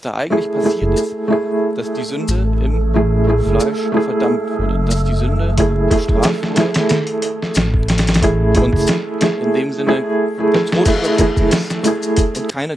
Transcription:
0.30 felt piano A3 E4 G#4, synth texture A3 A4
0.63 felt piano A3 E4 G#4
0.81 detuned saw bass F#1
0.97 maracas
1.28 felt piano A3 E4
1.32 felt piano G#4
2.28 detuned saw bass A1, maracas
2.94 felt piano A3 E4 G#4
3.27 felt piano A3 E4 G#4
3.45 detuned saw bass F#1
3.60 maracas
3.92 felt piano A3 E4
3.97 felt piano G#4
4.59 detuned saw bass F#1
4.91 maracas
5.58 felt piano A3 E4 G#4, kick, closed hi-hat
5.90 felt piano A3 E4 G#4, kick, closed hi-hat
6.08 detuned saw bass F#1, kick
6.23 snare, closed hi-hat, maracas
6.43 snare
6.56 felt piano A3 E4, snare, closed hi-hat
6.60 felt piano G#4
6.74 snare, closed hi-hat
6.89 snare, closed hi-hat
7.07 closed hi-hat
7.22 closed hi-hat
7.42 snare
7.55 detuned saw bass A1, snare, closed hi-hat, maracas
7.74 kick
7.88 snare, closed hi-hat
7.98 snare, closed hi-hat
8.07 snare, closed hi-hat
8.14 snare, closed hi-hat
8.22 felt piano A3 E4 G#4, kick, closed hi-hat
8.55 felt piano A3 E4 G#4, kick, closed hi-hat
8.72 detuned saw bass F#1, kick
8.87 snare, closed hi-hat, maracas
9.21 felt piano A3 E4 G#4, snare, closed hi-hat
9.87 felt piano A3 E4 G#4
10.38 felt piano A3 E4 G#4
10.54 snare
10.72 snare
10.85 felt piano A3 E4 G#4, kick, closed hi-hat, crash, maracas
11.04 maracas
11.18 felt piano A3 E4 G#4, kick, closed hi-hat, maracas
11.37 detuned saw bass F#1, kick, maracas
11.51 snare, closed hi-hat, maracas
11.70 snare, maracas
11.83 felt piano A3 E4, closed hi-hat, maracas
11.87 felt piano G#4
12.03 maracas
12.16 kick, closed hi-hat, maracas
12.35 closed hi-hat, maracas

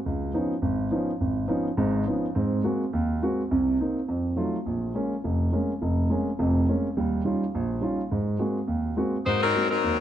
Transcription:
0.06 grand piano C#2
0.33 grand piano F3 B3 C#4 D#4
0.62 grand piano G#1
0.91 grand piano F3 B3 C#4 D#4
1.21 grand piano G#1
1.48 grand piano F3 B3 C#4 D#4
1.77 grand piano G#1 G#2
2.07 grand piano F3 B3 C#4 D#4
2.35 grand piano G#2 C4
2.64 grand piano G#3 A#3 C4 F#4
2.93 grand piano D#2
3.22 grand piano G#3 A#3 C4 F#4
3.51 grand piano C2 C3
3.80 grand piano A#3 C4 D#4
4.08 grand piano F2
4.36 grand piano F#3 A3 D#4 F4
4.66 grand piano A#1
4.95 grand piano G#3 A#3 C#4
5.24 grand piano F1
5.52 grand piano G#3 A#3 C#4
5.82 grand piano F1
6.10 grand piano G#3 A#3 C#4
6.39 grand piano F1 F2
6.68 grand piano G#3 A#3 C#4
6.97 grand piano D#2 G3
7.25 grand piano G3 C#4 D#4 F4
7.55 grand piano A#1
7.81 grand piano G3 C#4 D#4 F4
8.11 grand piano G#2
8.39 grand piano G#3 A#3 C4 F#4
8.68 grand piano D#2
8.97 grand piano G#3 A#3 C4 F#4
9.26 grand piano G#2, saxophone section A#3 D#4 F#4 C5
9.42 saxophone section F#3 C4 D#4 A#4
9.55 grand piano G#3 A#3 C4 F#4
9.70 saxophone section F#3 C4 D#4 A#4
9.84 grand piano D#2

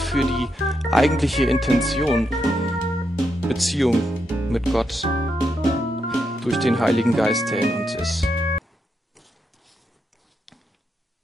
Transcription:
Already playing: tonewheel organ F1
0.12 tonewheel organ F4
0.22 snare, hi-hat pedal, ride
0.46 tonewheel organ F1
0.59 tonewheel organ D#2 G4, ride
0.85 tonewheel organ A#4
0.96 hollow-body jazz guitar D#3 G3 C#4 F4, snare, hi-hat pedal, ride
1.32 tonewheel organ A#1 C#5, ride
1.70 tonewheel organ G#1 C#5, hollow-body jazz guitar D#3 G3 C#4 F4, snare, hi-hat pedal, ride
1.94 ride
2.07 tonewheel organ A#1 D5, ride
2.31 tonewheel organ A#4, snare
2.44 tonewheel organ F2, hollow-body jazz guitar G#3 C4 D4, snare, hi-hat pedal, ride
2.68 ride
2.81 tonewheel organ F2, ride
3.18 snare, hi-hat pedal, ride
3.43 hollow-body jazz guitar F3 C4 D#4 G#4, ride
3.55 tonewheel organ F2, ride
3.92 hollow-body jazz guitar F3 C4 D#4 G#4, snare, hi-hat pedal, ride
4.16 ride
4.29 tonewheel organ A#1, hollow-body jazz guitar G#3 C4 D4, ride
4.66 snare, hi-hat pedal, ride
4.90 tonewheel organ A#1, ride
5.03 tonewheel organ D#2 G4, hollow-body jazz guitar D#3 G3 C#4 F4, ride
5.28 tonewheel organ F4
5.40 snare, hi-hat pedal, ride
5.57 tonewheel organ D#4
5.64 hollow-body jazz guitar D#3 G3 C#4 F4, tonewheel organ E4, snare, ride
5.77 tonewheel organ A#2
6.03 tonewheel organ F4
6.14 tonewheel organ A#2, snare, hi-hat pedal, ride
6.38 ride
6.50 tonewheel organ G2 G4, hollow-body jazz guitar D#3 G3 C#4 F4, ride
6.76 tonewheel organ A#4
6.87 snare, hi-hat pedal, ride
7.12 hollow-body jazz guitar D#3 G3 C#4 F4, ride
7.24 tonewheel organ A#2 C#5, ride
7.57 tonewheel organ C#5
7.62 tonewheel organ D#5, snare, hi-hat pedal, ride
7.99 tonewheel organ E2 E5, ride
8.23 tonewheel organ C#5, kick, ride
8.37 hi-hat pedal

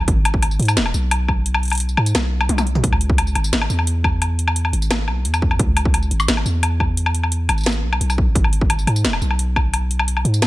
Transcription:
0.08 808-style bass G#1, kick, closed hi-hat
0.25 closed hi-hat, low woodblock
0.34 kick
0.42 closed hi-hat, low woodblock
0.51 tambourine
0.59 808-style bass G#2, closed hi-hat
0.62 closed hi-hat
0.65 closed hi-hat, tambourine, low woodblock
0.77 808-style bass D#1, snare, closed hi-hat
0.86 low woodblock
0.94 808-style bass B1, tambourine
1.11 closed hi-hat, low woodblock
1.28 kick, low woodblock
1.46 closed hi-hat
1.54 low woodblock
1.63 closed hi-hat
1.65 closed hi-hat
1.68 closed hi-hat
1.70 closed hi-hat, low woodblock
1.73 closed hi-hat
1.75 closed hi-hat
1.78 closed hi-hat
1.80 closed hi-hat
1.89 tambourine
1.97 808-style bass G#2, low woodblock
2.06 closed hi-hat, tambourine
2.15 808-style bass B1, snare, closed hi-hat, low woodblock
2.41 low woodblock
2.49 808-style bass B1, closed hi-hat, high tom
2.58 high tom, tambourine, low woodblock
2.67 closed hi-hat
2.75 mid tom, tambourine
2.84 808-style bass C#2, kick, closed hi-hat
2.93 low woodblock
3.01 closed hi-hat
3.10 kick
3.18 closed hi-hat, low woodblock
3.27 tambourine
3.35 808-style bass G#1, closed hi-hat, low woodblock
3.44 tambourine
3.52 808-style bass G#1, snare, closed hi-hat
3.62 low woodblock
3.70 808-style bass E2, tambourine
3.79 low woodblock
3.87 closed hi-hat
4.04 kick, low woodblock
4.22 closed hi-hat, low woodblock
4.39 closed hi-hat
4.48 low woodblock
4.56 closed hi-hat
4.65 low woodblock
4.73 808-style bass G#1, closed hi-hat
4.82 tambourine
4.91 snare, closed hi-hat, low woodblock
5.08 808-style bass B1, low woodblock
5.25 808-style bass E2, closed hi-hat
5.34 tambourine, low woodblock
5.42 kick
5.51 low woodblock
5.59 808-style bass C#2, kick, closed hi-hat
5.77 closed hi-hat, low woodblock
5.85 kick
5.94 closed hi-hat, low woodblock
6.03 tambourine
6.11 808-style bass G#1, closed hi-hat
6.20 tambourine, low woodblock
6.28 808-style bass G#1, snare, closed hi-hat
6.37 low woodblock
6.45 808-style bass E2, tambourine
6.63 closed hi-hat, low woodblock
6.80 kick, low woodblock
6.97 closed hi-hat
7.06 low woodblock
7.15 closed hi-hat
7.24 low woodblock
7.32 closed hi-hat
7.49 808-style bass G#1, closed hi-hat, low woodblock
7.58 tambourine
7.61 tambourine
7.64 snare, closed hi-hat, tambourine
7.66 tambourine, low woodblock
7.69 tambourine
7.72 tambourine
7.83 808-style bass B1
7.93 low woodblock
8.01 808-style bass B1, closed hi-hat
8.10 tambourine, low woodblock
8.18 kick
8.27 808-style bass G#1
8.35 808-style bass G#1, kick, closed hi-hat
8.44 low woodblock
8.53 closed hi-hat
8.61 kick
8.70 closed hi-hat, low woodblock
8.79 tambourine
8.87 808-style bass G#2, closed hi-hat, low woodblock
8.96 tambourine
9.04 808-style bass D#1, snare, closed hi-hat
9.13 low woodblock
9.21 808-style bass B1, tambourine
9.31 low woodblock
9.39 closed hi-hat
9.56 kick, low woodblock
9.74 closed hi-hat, low woodblock
9.91 closed hi-hat
9.99 low woodblock
10.08 closed hi-hat
10.17 low woodblock
10.25 808-style bass G#2, closed hi-hat
10.34 tambourine
10.42 snare, closed hi-hat, low woodblock

